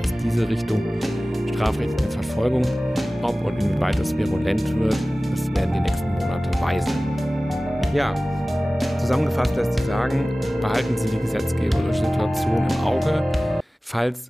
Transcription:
0.04 0.65 A#1 medium
0.04 0.47 F3 soft
0.04 0.47 A#3 soft
0.04 1.01 A#3 medium
0.04 1.97 D4 soft
0.04 0.48 D4 medium
0.04 1.97 F4 medium
0.04 1.01 D5 medium
0.04 kick medium
0.04 closed hi-hat medium
0.37 closed hi-hat soft
0.68 0.99 A1 medium
0.68 0.86 G4 medium
0.68 closed hi-hat medium
0.85 1.00 A4 medium
1.01 1.62 A#1 medium
1.01 1.95 G#3 soft
1.01 1.98 G#3 medium
1.01 1.95 C4 soft
1.01 1.95 D4 medium
1.01 1.32 G4 medium
1.01 2.94 A#4 medium
1.01 snare loud
1.01 closed hi-hat medium
1.32 1.63 F4 medium
1.32 closed hi-hat soft
1.65 1.96 D2 medium
1.65 1.81 G#4 medium
1.65 kick medium
1.65 closed hi-hat soft
1.82 1.97 A#4 medium
1.98 2.59 D#2 medium
1.98 2.95 G3 medium
1.98 2.92 G3 soft
1.98 2.92 A#3 soft
1.98 2.95 D#4 soft
1.98 2.93 D#4 medium
1.98 2.12 C5 medium
1.98 kick loud
1.98 closed hi-hat medium
2.29 2.61 D5 medium
2.29 closed hi-hat soft
2.62 2.93 C2 medium
2.62 2.80 C5 medium
2.62 snare soft
2.62 closed hi-hat medium
2.78 2.94 D5 medium
2.95 3.60 A#1 loud
2.95 3.92 F3 medium
2.95 3.89 G#3 soft
2.95 3.90 C4 soft
2.95 3.92 D4 medium
2.95 3.90 D4 medium
2.95 3.92 G#4 medium
2.95 4.54 D5 medium
2.95 snare loud
2.95 closed hi-hat medium
3.28 closed hi-hat soft
3.60 3.90 D2 medium
3.60 closed hi-hat soft
3.91 4.54 D#2 medium
3.91 4.89 F#3 medium
3.91 4.37 F#3 medium
3.91 4.37 A#3 soft
3.91 4.89 D#4 medium
3.91 4.89 A#4 medium
3.91 kick loud
3.91 closed hi-hat medium
3.95 4.38 D#4 medium
4.26 closed hi-hat soft
4.58 4.88 D2 medium
4.58 closed hi-hat soft
4.89 5.51 C2 medium
4.89 5.87 E3 medium
4.89 5.84 E3 medium
4.89 5.85 A3 soft
4.89 5.85 A#3 soft
4.89 5.87 D4 medium
4.89 5.85 D4 medium
4.89 6.83 A4 medium
4.89 snare loud
4.89 closed hi-hat medium
5.24 closed hi-hat soft
5.56 5.86 E1 medium
5.56 5.73 F5 medium
5.56 kick medium
5.56 closed hi-hat soft
5.72 5.79 G5 medium
5.88 6.49 F1 medium
5.88 6.81 F3 medium
5.88 6.85 F3 medium
5.88 6.85 A3 medium
5.88 6.82 A3 soft
5.88 7.81 C4 medium
5.88 6.82 C4 medium
5.88 6.20 F5 medium
5.88 kick loud
5.88 closed hi-hat medium
6.20 6.51 F5 medium
6.20 closed hi-hat soft
6.53 6.83 F1 medium
6.53 6.70 G5 medium
6.53 kick medium
6.53 snare soft
6.53 closed hi-hat soft
6.71 6.78 F5 medium
6.85 7.46 D2 medium
6.85 7.79 F#3 medium
6.85 7.82 F#3 medium
6.85 7.79 A3 soft
6.85 7.80 C4 medium
6.85 9.75 D4 medium
6.85 7.82 A4 medium
6.85 7.20 A5 medium
6.85 snare loud
6.85 closed hi-hat medium
7.18 7.51 D5 medium
7.18 closed hi-hat soft
7.50 7.80 F#1 medium
7.50 7.67 F#5 medium
7.50 closed hi-hat soft
7.66 7.83 D#5 medium
7.81 8.44 G1 loud
7.81 11.67 G3 medium
7.81 9.73 G3 soft
7.81 9.75 A#3 medium
7.81 9.73 A#3 soft
7.81 9.73 D4 medium
7.81 9.75 A#4 medium
7.81 8.16 F5 medium
7.81 kick loud
7.81 closed hi-hat medium
8.15 8.48 G5 medium
8.15 closed hi-hat soft
8.47 9.41 F1 medium
8.47 8.65 D#5 medium
8.47 closed hi-hat medium
8.65 9.14 D5 medium
8.80 snare loud
8.80 closed hi-hat medium
9.12 9.43 A#4 medium
9.12 closed hi-hat soft
9.45 9.75 B1 medium
9.45 9.62 D5 medium
9.45 kick medium
9.45 closed hi-hat soft
9.63 10.07 A#4 medium
9.77 10.42 C2 loud
9.77 10.21 G3 soft
9.77 11.70 C4 medium
9.77 10.21 C4 soft
9.77 11.70 E4 medium
9.77 10.21 E4 medium
9.77 13.61 C5 medium
9.77 kick loud
9.77 closed hi-hat medium
10.10 10.40 A4 medium
10.10 closed hi-hat soft
10.42 11.36 A#1 medium
10.42 10.59 A#4 medium
10.42 snare soft
10.42 closed hi-hat medium
10.59 11.20 A4 medium
10.74 snare loud
10.74 closed hi-hat medium
11.07 closed hi-hat soft
11.39 11.69 E1 medium
11.39 closed hi-hat soft
11.70 12.32 F1 loud
11.70 12.65 G3 medium
11.70 13.61 A3 medium
11.70 12.65 A3 soft
11.70 13.61 D#4 medium
11.70 12.65 D#4 medium
11.70 13.61 F4 medium
11.70 11.88 F5 loud
11.70 kick loud
11.70 closed hi-hat medium
11.89 12.05 D#5 medium
12.04 12.19 G5 medium
12.04 closed hi-hat soft
12.20 12.37 A5 loud
12.36 13.30 F1 medium
12.36 12.52 G5 loud
12.36 closed hi-hat medium
12.53 12.83 F5 medium
12.69 snare loud
12.69 closed hi-hat medium
12.86 13.02 D#5 medium
13.02 13.17 D5 medium
13.02 closed hi-hat medium
13.18 13.33 C5 medium
13.34 13.61 A1 medium
13.34 13.50 D#5 medium
13.34 kick medium
13.34 closed hi-hat medium
13.50 13.61 D5 medium

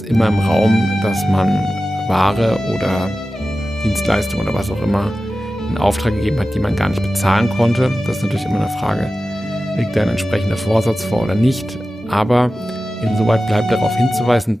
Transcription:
0.00 0.13 F#3 soft
0.00 0.13 A3 soft
0.00 0.13 D4 soft
0.12 2.21 G2 soft
0.12 1.17 G5 medium
0.62 1.48 G3 soft
1.16 2.03 D3 soft
1.16 2.26 F#5 medium
1.71 2.25 D4 soft
2.24 3.33 C2 soft
2.24 3.38 E5 medium
2.81 3.32 C4 soft
2.81 3.32 B4 soft
3.37 5.55 D2 soft
3.37 4.74 D5 medium
3.94 4.81 G3 soft
4.49 5.37 A2 soft
4.75 5.04 C5 soft
5.02 5.58 A3 soft
5.02 5.30 A4 soft
5.32 5.60 B4 soft
5.58 6.68 D2 soft
5.58 5.85 A4 soft
5.83 6.13 B4 soft
6.11 6.70 C5 soft
6.16 6.68 D4 soft
6.16 6.68 A4 soft
6.70 9.91 G2 soft
6.70 8.38 D5 medium
7.28 8.16 G3 soft
7.83 8.69 D3 soft
8.36 9.22 D4 soft
8.36 8.91 F#5 soft
8.90 9.75 G3 soft
8.90 9.92 E5 soft
9.42 9.95 D3 soft
9.92 13.03 F#2 soft
9.92 11.98 D5 soft
10.49 11.31 A3 soft
10.99 11.82 F#3 soft
11.52 12.34 D4 soft
12.03 12.86 A3 soft
12.52 13.07 F#3 soft
12.52 13.08 E5 medium
13.06 14.41 A2 medium
13.06 14.41 F#5 medium
13.61 14.41 F#3 soft
14.13 14.41 A3 soft

